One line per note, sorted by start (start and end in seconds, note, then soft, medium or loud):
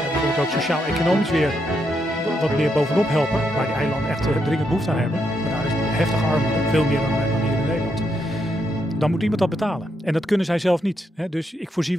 0.00 0.12 B4 loud
0.00 1.29 E5 medium
0.00 0.12 G#5 medium
0.00 0.14 G#5 medium
0.00 0.12 B5 loud
0.13 0.21 C#2 medium
0.13 0.32 E3 loud
0.13 0.51 E4 loud
0.13 0.50 E5 loud
0.13 0.67 F#5 medium
0.13 1.27 F#5 medium
0.13 0.70 A5 medium
0.51 0.58 E3 medium
0.51 0.58 A3 medium
0.51 0.71 B3 loud
0.51 0.58 C#4 medium
0.51 0.59 F#4 medium
0.51 0.60 B4 medium
0.70 0.90 C#4 loud
0.70 0.91 C#5 medium
0.70 1.30 F#5 medium
0.70 1.27 A5 medium
0.89 0.98 C#2 medium
0.89 1.08 E3 medium
0.89 1.28 E4 loud
0.89 1.29 E5 medium
1.09 1.17 C#2 medium
1.09 1.16 E3 medium
1.09 1.16 A3 medium
1.09 1.18 A3 medium
1.09 1.16 C#4 medium
1.09 1.16 F#4 medium
1.28 1.84 E2 loud
1.28 1.37 E2 medium
1.28 1.36 E3 medium
1.28 1.48 F#4 loud
1.28 1.86 C#5 medium
1.28 1.87 C#5 medium
1.28 4.90 E5 medium
1.28 1.47 F#5 medium
1.28 1.86 A5 medium
1.48 1.56 E2 medium
1.48 1.56 A3 medium
1.48 1.57 G#4 loud
1.48 1.66 G#5 medium
1.66 1.76 E2 medium
1.66 1.86 C#3 medium
1.66 1.73 E3 medium
1.66 1.73 A3 medium
1.66 1.74 C#4 medium
1.66 1.74 E4 medium
1.66 1.87 F#4 medium
1.66 1.76 F#5 medium
1.87 1.96 E2 medium
1.87 1.96 G#3 medium
1.87 2.27 E4 medium
1.87 2.50 B4 medium
1.87 2.48 B4 medium
1.87 2.26 E5 medium
1.87 2.48 G#5 medium
2.08 2.16 E2 medium
2.08 2.16 E3 medium
2.25 2.33 E3 medium
2.25 2.34 G#3 medium
2.25 2.35 B3 medium
2.25 2.48 B3 medium
2.25 2.35 E4 medium
2.25 2.37 B4 medium
2.47 2.55 A1 medium
2.47 2.55 A2 soft
2.47 2.67 C#3 medium
2.47 4.86 A3 medium
2.47 4.86 A4 medium
2.47 4.89 C#5 medium
2.47 3.07 C#5 medium
2.47 4.90 A5 medium
2.56 2.63 A2 soft
2.65 2.72 A2 soft
2.73 2.79 A2 soft
2.81 2.88 A2 soft
2.87 2.96 A2 soft
2.87 2.96 E3 medium
2.87 2.95 A3 medium
2.87 2.97 C#4 medium
2.87 2.97 E4 medium
2.97 3.03 A2 medium
3.04 3.11 A2 soft
3.10 3.20 A2 medium
3.10 3.50 E5 medium
3.22 3.29 A2 soft
3.30 3.39 A1 medium
3.30 3.38 A2 medium
3.30 3.52 C#3 medium
3.39 3.46 A2 medium
3.47 3.55 A2 medium
3.52 3.60 A1 medium
3.52 3.63 A2 medium
3.52 3.60 E3 medium
3.52 3.60 A3 medium
3.52 3.62 A3 medium
3.52 3.62 C#4 medium
3.52 3.61 E4 medium
3.52 3.63 B4 medium
3.65 3.71 A2 medium
3.72 3.82 A1 medium
3.72 3.80 A2 medium
3.72 3.84 E3 medium
3.72 3.95 C#5 medium
3.81 3.89 A2 medium
3.90 3.98 A2 medium
3.96 4.05 A1 medium
3.96 4.06 A2 medium
3.96 4.06 A3 medium
3.96 4.40 E5 medium
4.08 4.15 A2 medium
4.17 4.28 A1 medium
4.17 4.25 A2 medium
4.17 4.41 C#3 medium
4.17 4.28 E3 medium
4.17 4.28 A3 medium
4.17 4.28 C#4 medium
4.21 4.29 E4 medium
4.26 4.33 A2 medium
4.34 4.42 A2 medium
4.41 4.51 A1 medium
4.41 4.50 A2 medium
4.41 4.52 A3 medium
4.41 4.64 F#5 medium
4.51 4.59 A2 loud
4.60 4.67 A2 loud
4.65 4.75 A1 medium
4.65 4.77 A2 loud
4.65 4.75 E3 medium
4.65 5.12 A5 medium
4.78 4.87 A2 loud
4.88 4.95 A2 loud
4.88 4.98 E3 medium
4.88 4.98 A3 medium
4.88 4.99 C#4 medium
4.88 4.98 E4 medium
4.96 5.06 A2 loud
5.13 8.78 A1 medium
5.13 5.22 A2 medium
5.13 8.78 E3 medium
5.13 8.78 A3 medium
5.13 8.79 A3 medium
5.13 8.78 C#4 medium
5.13 8.79 C#4 medium
5.13 8.79 E4 medium
5.13 8.79 A4 medium
5.13 8.78 C#5 medium
5.13 8.78 E5 medium
5.13 8.78 A5 medium
5.22 5.30 A2 medium
5.30 5.37 A2 medium
5.38 5.46 A2 medium
5.46 5.53 A2 medium
5.53 5.61 A2 medium
5.61 5.69 A2 medium
5.69 5.77 A2 medium
5.77 5.85 A2 medium
5.85 5.92 A2 medium
5.92 6.00 A2 medium
6.00 6.07 A2 medium
6.08 6.15 A2 medium
6.15 6.23 A2 medium
6.23 6.30 A2 medium
6.30 6.38 A2 medium
6.38 6.46 A2 medium
6.46 6.54 A2 medium
6.54 6.62 A2 loud
6.62 6.70 A2 medium
6.71 6.78 A2 medium
6.79 6.87 A2 medium
6.87 6.95 A2 medium
6.95 7.03 A2 medium
7.03 7.11 A2 medium
7.11 7.19 A2 medium
7.19 7.26 A2 medium
7.26 7.34 A2 medium
7.34 7.42 A2 medium
7.42 7.49 A2 medium
7.49 7.57 A2 medium
7.57 7.64 A2 medium
7.65 7.72 A2 medium
7.72 7.79 A2 medium
7.79 7.86 A2 medium
7.86 7.93 A2 medium
7.93 8.01 A2 loud
8.02 8.10 A2 medium
8.10 8.17 A2 medium
8.17 8.25 A2 medium
8.25 8.32 A2 medium
8.32 8.40 A2 medium
8.40 8.48 A2 medium
8.49 8.56 A2 medium
8.56 8.64 A2 medium
8.64 8.72 A2 medium
8.72 8.79 A2 medium
8.79 8.87 A2 medium
8.87 8.95 A2 medium
8.95 9.03 A2 medium
9.03 9.11 A2 medium
9.11 9.19 A2 medium
9.19 9.26 A2 medium
9.27 9.34 A2 medium
9.34 9.42 A2 medium
9.42 9.49 A2 medium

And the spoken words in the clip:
er bijvoorbeeld ook sociaal-economisch weer wat meer bovenop helpen, waar die eilanden echt uh, dringend behoefte aan hebben. Maar daar is heftige armoede, veel meer dan, uh, dan hier in Nederland. Dan moet iemand dat betalen. En dat kunnen zij zelf niet. Hè. Dus ik voorzie